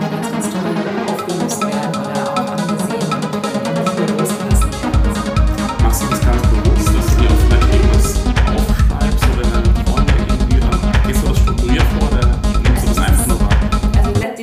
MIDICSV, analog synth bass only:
0, 0, Header, 1, 2, 480
1, 0, Start_track
1, 0, Key_signature, 5, "minor"
1, 0, Tempo, 428571
1, 1208, Time_signature, 4, 2, 24, 8
1, 15939, End_track
2, 0, Start_track
2, 0, Title_t, "Analog synth bass"
2, 0, Program_c, 0, 38
2, 9008, Note_on_c, 0, 32, 91
2, 9081, Note_off_c, 0, 32, 0
2, 9128, Note_on_c, 0, 32, 99
2, 9201, Note_off_c, 0, 32, 0
2, 9248, Note_on_c, 0, 32, 93
2, 9321, Note_off_c, 0, 32, 0
2, 9488, Note_on_c, 0, 32, 92
2, 9561, Note_off_c, 0, 32, 0
2, 9608, Note_on_c, 0, 32, 100
2, 9681, Note_off_c, 0, 32, 0
2, 9728, Note_on_c, 0, 30, 93
2, 9801, Note_off_c, 0, 30, 0
2, 9968, Note_on_c, 0, 32, 90
2, 10041, Note_off_c, 0, 32, 0
2, 10088, Note_on_c, 0, 32, 102
2, 10161, Note_off_c, 0, 32, 0
2, 10208, Note_on_c, 0, 32, 92
2, 10281, Note_off_c, 0, 32, 0
2, 10449, Note_on_c, 0, 32, 90
2, 10522, Note_off_c, 0, 32, 0
2, 10569, Note_on_c, 0, 32, 98
2, 10642, Note_off_c, 0, 32, 0
2, 10689, Note_on_c, 0, 32, 93
2, 10762, Note_off_c, 0, 32, 0
2, 10929, Note_on_c, 0, 32, 92
2, 11002, Note_off_c, 0, 32, 0
2, 11048, Note_on_c, 0, 32, 102
2, 11121, Note_off_c, 0, 32, 0
2, 11168, Note_on_c, 0, 30, 97
2, 11241, Note_off_c, 0, 30, 0
2, 11408, Note_on_c, 0, 32, 90
2, 11481, Note_off_c, 0, 32, 0
2, 11528, Note_on_c, 0, 32, 102
2, 11601, Note_off_c, 0, 32, 0
2, 11648, Note_on_c, 0, 32, 91
2, 11721, Note_off_c, 0, 32, 0
2, 11888, Note_on_c, 0, 30, 92
2, 11961, Note_off_c, 0, 30, 0
2, 12008, Note_on_c, 0, 32, 101
2, 12081, Note_off_c, 0, 32, 0
2, 12128, Note_on_c, 0, 32, 95
2, 12201, Note_off_c, 0, 32, 0
2, 12368, Note_on_c, 0, 32, 90
2, 12441, Note_off_c, 0, 32, 0
2, 12488, Note_on_c, 0, 32, 100
2, 12561, Note_off_c, 0, 32, 0
2, 12608, Note_on_c, 0, 32, 93
2, 12681, Note_off_c, 0, 32, 0
2, 12849, Note_on_c, 0, 32, 91
2, 12922, Note_off_c, 0, 32, 0
2, 12968, Note_on_c, 0, 32, 99
2, 13041, Note_off_c, 0, 32, 0
2, 13088, Note_on_c, 0, 32, 91
2, 13161, Note_off_c, 0, 32, 0
2, 13329, Note_on_c, 0, 32, 90
2, 13402, Note_off_c, 0, 32, 0
2, 13449, Note_on_c, 0, 32, 102
2, 13522, Note_off_c, 0, 32, 0
2, 13569, Note_on_c, 0, 30, 94
2, 13642, Note_off_c, 0, 30, 0
2, 13809, Note_on_c, 0, 32, 89
2, 13882, Note_off_c, 0, 32, 0
2, 13929, Note_on_c, 0, 32, 99
2, 14002, Note_off_c, 0, 32, 0
2, 14049, Note_on_c, 0, 32, 91
2, 14122, Note_off_c, 0, 32, 0
2, 14289, Note_on_c, 0, 32, 88
2, 14362, Note_off_c, 0, 32, 0
2, 14409, Note_on_c, 0, 32, 101
2, 14482, Note_off_c, 0, 32, 0
2, 14529, Note_on_c, 0, 32, 92
2, 14602, Note_off_c, 0, 32, 0
2, 14769, Note_on_c, 0, 32, 91
2, 14842, Note_off_c, 0, 32, 0
2, 14888, Note_on_c, 0, 32, 99
2, 14961, Note_off_c, 0, 32, 0
2, 15009, Note_on_c, 0, 30, 94
2, 15082, Note_off_c, 0, 30, 0
2, 15249, Note_on_c, 0, 32, 90
2, 15322, Note_off_c, 0, 32, 0
2, 15369, Note_on_c, 0, 32, 103
2, 15442, Note_off_c, 0, 32, 0
2, 15489, Note_on_c, 0, 32, 95
2, 15562, Note_off_c, 0, 32, 0
2, 15729, Note_on_c, 0, 32, 89
2, 15802, Note_off_c, 0, 32, 0
2, 15848, Note_on_c, 0, 44, 99
2, 15921, Note_off_c, 0, 44, 0
2, 15939, End_track
0, 0, End_of_file